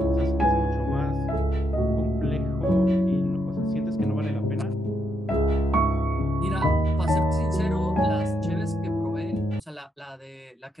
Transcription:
0.00 1.29 C#2 soft
0.00 0.39 E4 soft
0.00 0.43 C#5 medium
0.40 1.30 G#2 soft
0.40 1.29 B4 soft
0.40 1.34 G#5 medium
0.87 1.31 C#3 soft
1.28 2.63 C#2 soft
1.28 1.72 E5 medium
1.33 1.74 A4 soft
1.73 2.64 A2 soft
1.73 2.67 D#5 medium
1.78 2.63 F#4 soft
2.23 2.66 C#3 soft
2.63 3.95 F#2 medium
2.63 4.80 C#5 medium
2.68 4.83 E4 soft
3.11 3.96 C#3 soft
3.57 3.98 A3 soft
3.99 5.26 G#2 soft
4.43 5.27 C3 soft
4.85 5.28 G#3 soft
5.29 6.59 C#2 soft
5.29 5.71 G#4 medium
5.29 5.74 E5 medium
5.74 6.60 G#2 soft
5.74 6.60 E5 medium
5.74 6.65 C#6 medium
6.19 6.62 C#3 soft
6.62 7.93 D#2 medium
6.62 7.05 D#5 medium
6.62 7.04 B5 medium
7.08 7.94 D#3 soft
7.08 7.94 C#5 soft
7.08 7.99 A5 medium
7.53 7.96 F#3 soft
7.96 9.28 G#2 medium
7.96 9.60 C#5 medium
7.96 9.60 G#5 medium
8.42 9.29 E3 soft
8.87 9.30 E4 soft
9.32 9.60 G#2 soft

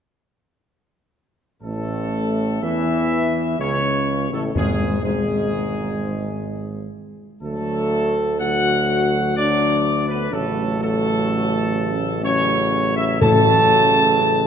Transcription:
1.62 2.59 A1 medium
1.62 2.59 A2 medium
1.62 2.59 A3 medium
1.62 2.59 A4 medium
2.63 3.55 E2 medium
2.63 3.55 E3 medium
2.63 3.59 E4 medium
2.63 3.59 E5 medium
3.59 4.33 C#2 medium
3.59 4.27 C#3 medium
3.59 4.28 C#4 medium
3.59 4.28 C#5 loud
4.31 4.54 A1 medium
4.31 4.54 A2 medium
4.31 4.42 A3 medium
4.31 4.43 A4 medium
4.54 5.00 G#1 medium
4.54 5.96 E2 medium
4.54 5.00 G#2 medium
4.54 5.01 G#3 medium
4.54 5.01 G#4 medium
5.02 6.90 G#1 medium
5.02 6.91 G#2 medium
5.02 6.92 G#3 medium
5.02 6.91 G#4 medium
7.42 10.28 D2 medium
7.42 8.38 D3 medium
7.42 8.38 F#3 medium
7.42 8.37 A3 medium
7.42 8.37 A4 medium
8.40 9.34 D3 medium
8.40 9.34 F#3 medium
8.40 9.34 F#4 medium
8.40 9.33 F#5 loud
9.37 10.28 D3 medium
9.37 10.28 F#3 medium
9.37 10.05 D4 medium
9.37 10.05 D5 loud
10.08 10.20 B3 medium
10.08 10.32 B4 medium
10.32 14.46 A1 medium
10.32 12.22 C#3 medium
10.32 12.19 F#3 medium
10.32 10.76 A3 medium
10.32 10.80 A4 medium
10.80 12.19 A3 medium
10.80 12.20 A4 loud
12.22 13.17 C#3 medium
12.22 13.17 F#3 medium
12.22 12.92 C#4 medium
12.22 12.93 C#5 loud
12.96 13.08 E4 medium
12.96 13.19 E5 loud
13.21 14.46 A2 medium
13.21 14.46 C#3 medium
13.21 14.46 F#3 medium
13.21 14.46 A4 loud
13.21 14.46 A5 loud

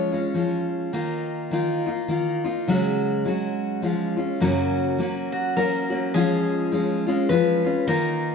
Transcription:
0.00 0.12 F3 soft
0.00 0.12 G#3 soft
0.00 0.12 C#4 soft
0.00 0.10 F4 medium
0.00 0.67 C#5 medium
0.11 0.34 G#3 soft
0.11 0.35 C#4 soft
0.11 0.35 F4 soft
0.34 0.92 F3 soft
0.34 0.93 G#3 soft
0.34 0.94 C#4 soft
0.34 0.93 F4 soft
0.93 1.50 D#3 medium
0.93 1.51 A#3 medium
0.93 1.52 D#4 medium
0.93 1.52 F4 medium
1.51 1.86 D#3 medium
1.51 1.87 A#3 medium
1.51 1.86 D#4 medium
1.51 1.85 F4 medium
1.86 2.08 A#3 soft
1.86 2.08 D#4 soft
1.86 2.10 F4 soft
2.08 2.44 D#3 medium
2.08 2.44 A#3 soft
2.08 2.45 D#4 medium
2.08 2.43 F4 medium
2.44 2.68 A#3 soft
2.44 2.68 D#4 soft
2.44 2.68 F4 soft
2.67 3.26 C#3 medium
2.67 3.24 F#3 medium
2.67 3.25 G#3 medium
2.67 3.26 C#4 medium
2.67 3.26 F#4 medium
3.25 3.82 F#3 medium
3.25 3.82 G#3 medium
3.25 3.83 C#4 medium
3.25 3.85 F#4 medium
3.82 4.18 F3 soft
3.82 4.18 G#3 soft
3.82 4.17 C#4 medium
3.82 4.16 F4 medium
4.17 4.41 G#3 soft
4.17 4.41 C#4 soft
4.17 4.41 F4 soft
4.40 4.99 F#2 medium
4.40 4.99 C#3 medium
4.40 4.97 F#3 medium
4.40 4.98 A#3 medium
4.40 5.00 C#4 medium
4.40 5.00 F#4 medium
4.98 5.55 F#3 medium
4.98 5.56 A#3 medium
4.98 5.57 C#4 medium
4.98 5.58 F#4 medium
5.32 5.55 F#4 medium
5.56 5.91 F#3 medium
5.56 5.91 A#3 medium
5.56 5.90 C#4 medium
5.56 5.89 F#4 medium
5.56 6.11 A#4 medium
5.90 6.14 F#3 soft
5.90 6.14 A#3 soft
5.90 6.14 C#4 soft
5.90 6.14 F#4 soft
6.14 6.71 F3 medium
6.14 6.71 G#3 medium
6.14 6.72 C#4 medium
6.14 6.74 F4 medium
6.14 7.34 G#4 medium
6.72 7.07 F3 medium
6.72 7.07 G#3 medium
6.72 7.07 C#4 medium
6.72 7.05 F4 medium
7.07 7.29 G#3 soft
7.07 7.30 C#4 soft
7.07 7.30 F4 medium
7.29 7.65 F3 medium
7.29 7.65 G#3 medium
7.29 7.65 C#4 medium
7.29 7.63 F4 medium
7.29 7.84 B4 medium
7.64 7.88 G#3 soft
7.64 7.88 C#4 soft
7.64 7.88 F4 soft
7.87 8.34 D#3 medium
7.87 8.34 A#3 medium
7.87 8.34 D#4 medium
7.87 8.34 F4 medium
7.87 8.34 A#4 medium

